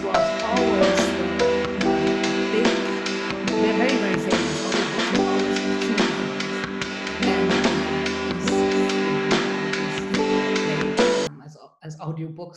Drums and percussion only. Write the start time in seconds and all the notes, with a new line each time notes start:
0.14 kick, ride
0.39 ride
0.56 ride
0.82 snare
0.97 snare, ride
1.39 ride
1.65 kick
1.81 kick, ride
2.07 ride
2.23 ride
2.65 snare, ride
3.06 ride
3.30 kick
3.47 kick, ride
3.89 ride
4.14 kick
4.30 snare, open hi-hat
4.72 snare, ride
4.98 snare
5.15 kick, ride
5.39 ride
5.56 ride
5.82 ride
5.98 snare, ride
6.40 ride
6.64 kick
6.81 kick, ride
7.07 ride
7.22 ride
7.50 snare
7.64 snare, ride
8.06 ride
8.31 kick
8.47 kick, ride
8.71 ride
8.89 ride
9.31 snare, ride
9.73 ride
9.98 kick
10.14 kick, ride
10.56 ride
10.81 kick
10.97 snare, open hi-hat